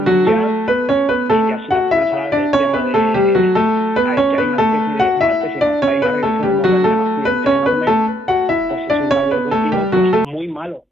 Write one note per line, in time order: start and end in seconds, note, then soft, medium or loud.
0.06 0.23 F#3 medium
0.06 0.23 F#4 medium
0.27 0.66 A3 medium
0.27 0.65 A4 medium
0.68 0.85 B3 medium
0.68 0.84 B4 medium
0.89 1.06 C#4 medium
0.89 1.05 C#5 medium
1.09 1.26 B3 medium
1.09 1.26 B4 medium
1.30 1.47 A3 medium
1.30 1.46 A4 medium
1.71 1.88 F#4 medium
1.71 1.87 F#5 medium
1.91 2.30 E4 medium
1.91 2.30 E5 medium
2.32 2.49 D4 medium
2.32 2.49 D5 medium
2.53 2.70 C#4 medium
2.53 2.70 C#5 loud
2.74 2.91 B3 medium
2.74 2.90 B4 medium
2.94 3.11 A3 medium
2.94 3.11 A4 medium
3.14 3.32 G3 medium
3.14 3.31 G4 medium
3.35 3.52 F#3 medium
3.35 3.51 F#4 medium
3.55 3.95 A3 medium
3.55 3.94 A4 medium
3.96 4.13 B3 medium
3.96 4.13 B4 medium
4.17 4.34 C#4 medium
4.17 4.34 C#5 medium
4.38 4.55 B3 medium
4.38 4.55 B4 medium
4.58 4.97 A3 medium
4.58 4.97 A4 medium
5.00 5.17 F#4 medium
5.00 5.16 F#5 medium
5.21 5.59 E4 medium
5.21 5.59 E5 medium
5.61 5.78 D4 medium
5.61 5.78 D5 medium
5.82 5.99 C#4 medium
5.82 5.99 C#5 loud
6.02 6.19 B3 medium
6.02 6.19 B4 medium
6.23 6.40 A3 medium
6.23 6.39 A4 medium
6.43 6.60 G3 medium
6.43 6.60 G4 medium
6.64 6.81 F#3 medium
6.64 6.80 F#4 medium
6.84 7.23 A3 medium
6.84 7.23 A4 medium
7.25 7.42 B3 medium
7.25 7.42 B4 medium
7.46 7.63 C#4 medium
7.46 7.63 C#5 medium
7.66 7.83 B3 medium
7.66 7.83 B4 medium
7.87 8.04 A3 medium
7.87 8.04 A4 medium
8.28 8.45 F#4 medium
8.28 8.45 F#5 medium
8.49 8.88 E4 medium
8.49 8.87 E5 medium
8.90 9.07 D4 medium
8.90 9.06 D5 medium
9.11 9.28 C#4 medium
9.11 9.27 C#5 loud
9.31 9.48 B3 medium
9.31 9.48 B4 medium
9.51 9.69 A3 medium
9.51 9.68 A4 medium
9.72 9.89 G3 medium
9.72 9.89 G4 medium
9.92 10.09 F#3 medium
9.92 10.09 F#4 medium
10.13 10.25 A3 medium
10.13 10.25 A4 medium